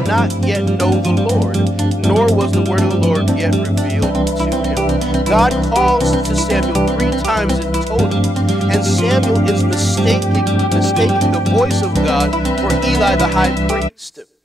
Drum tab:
HH |xxxxxxxxxxxxxxxx|xxxxxxxxxxxxxxxx|xxxxxxxxxxxxxxxx|xxxxxxxxxxxxxxxx|

HH |xxxxxxxxxxxxxxxx|xxxxxxxxxxxxxxxx|xxxxxxxxxxxxxxxx|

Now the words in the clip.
not yet know the Lord, nor was the word of the Lord yet revealed to him. God calls to Samuel three times in total, and Samuel is mistaking, mistaking the voice of God for Eli the high priest.